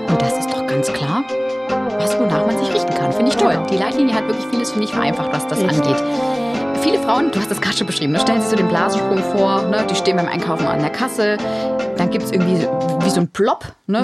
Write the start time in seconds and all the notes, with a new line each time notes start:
Already playing: C6
0.04 D#2 D#3 C4 G4 G5 D#6, kick, cross-stick, closed hi-hat, shaker
0.08 A#3 C#4 G4 C5 F5
0.28 C4, closed hi-hat, shaker
0.48 closed hi-hat, shaker
0.68 C#4 G4 C5, closed hi-hat, shaker
0.88 A#1 A#2, kick, cross-stick, closed hi-hat, shaker
1.09 A#1, closed hi-hat, shaker
1.28 C#4 G4 C5, closed hi-hat, shaker
1.49 closed hi-hat, shaker
1.67 G#1 G#3 C4 G4 A#4 C6, kick, cross-stick, closed hi-hat, shaker
1.73 G5
1.89 G#3, closed hi-hat, shaker
2.10 cross-stick, closed hi-hat, shaker
2.30 G#3 C4 G4 A#4, closed hi-hat, shaker
2.50 D#2 D#3 G3, kick, closed hi-hat, shaker
2.70 D#2 F3, cross-stick, closed hi-hat, shaker
2.91 C4 G4 A#4, closed hi-hat
3.11 G#3, closed hi-hat, shaker
3.27 G#1 D4 G#4 C5 F#5, kick, cross-stick, closed hi-hat
3.31 G#2 F#3 A#3 C4 D4 C5 F#5 D6, shaker
3.51 C4, closed hi-hat, shaker
3.72 closed hi-hat, shaker
3.92 F#3 C4 D4, closed hi-hat, shaker
4.12 D#2 D#3, kick, cross-stick, closed hi-hat, shaker
4.32 D#2, closed hi-hat, shaker
4.53 F#3 C4 D4, closed hi-hat, shaker
4.73 closed hi-hat, shaker
4.91 G1 G2 F3 A#3 D4 G4 A#4 F5 G5, kick, cross-stick, closed hi-hat, shaker
4.95 A#3 D4 F5
5.13 C4, closed hi-hat, shaker
5.33 cross-stick, closed hi-hat, shaker
5.53 F3 A#3 D4, closed hi-hat, shaker
5.73 D2 D3 D4, kick, closed hi-hat, shaker
5.93 D2, cross-stick, closed hi-hat, shaker
6.14 F3 A#3 C4 D4, closed hi-hat
6.34 A#3, closed hi-hat, shaker
6.52 F#1 F#3 A#3 E4 G#4 F#5 G#5 E6, kick, cross-stick, closed hi-hat, shaker
6.56 C#4 E4 G#4 A#4 F#5
6.74 closed hi-hat, shaker
6.95 closed hi-hat
7.14 A#3 E4 G#4, closed hi-hat, shaker
7.34 C#2 C#3, kick, cross-stick, closed hi-hat, shaker
7.55 C#2, closed hi-hat, shaker
7.75 A#3 E4 G#4, closed hi-hat, shaker
7.95 closed hi-hat, shaker
8.14 F1 F2 E3 A3 C4 A4 C5 E5 A5, kick, cross-stick, closed hi-hat, shaker
8.18 C5 F5
8.36 A3, closed hi-hat, shaker
8.57 cross-stick, closed hi-hat
8.76 E3 G3 A3 C4, closed hi-hat, shaker
8.96 C2 C3, kick, closed hi-hat, shaker
9.16 C2 F3, cross-stick, closed hi-hat, shaker
9.37 E3 G3 A3 C4, closed hi-hat, shaker
9.57 A3, closed hi-hat, shaker
9.76 G1 G2 F3 G3 A#3 D4 G4 A#4 G5 D6, kick, cross-stick, closed hi-hat, shaker
9.82 F5
9.98 F3, closed hi-hat, shaker
10.18 closed hi-hat, shaker
10.38 A#3 E4 G#4, closed hi-hat, shaker
10.56 C2 C3 C4 G#4 A#4 E5 G#5 C6, kick, cross-stick, closed hi-hat, shaker
10.63 E5
10.79 G#1, closed hi-hat, shaker
10.99 A#3 E4 G#4, closed hi-hat, shaker
11.19 closed hi-hat, shaker
11.37 F1 F3 A3 C4 E4 A4, kick, cross-stick, closed hi-hat, shaker
11.44 E5
11.60 C4, closed hi-hat, shaker
11.79 G3, cross-stick, closed hi-hat, shaker
11.99 A3 C4 E4, closed hi-hat, shaker
12.20 C2 C3, kick, closed hi-hat, shaker
12.40 C2, cross-stick, closed hi-hat, shaker
12.59 A3 C4 E4, closed hi-hat, shaker
12.64 C4
12.81 closed hi-hat, shaker
12.99 D#2 D#3 C4 C#4 G4 C5, kick, cross-stick, closed hi-hat, shaker
13.04 F5
13.21 closed hi-hat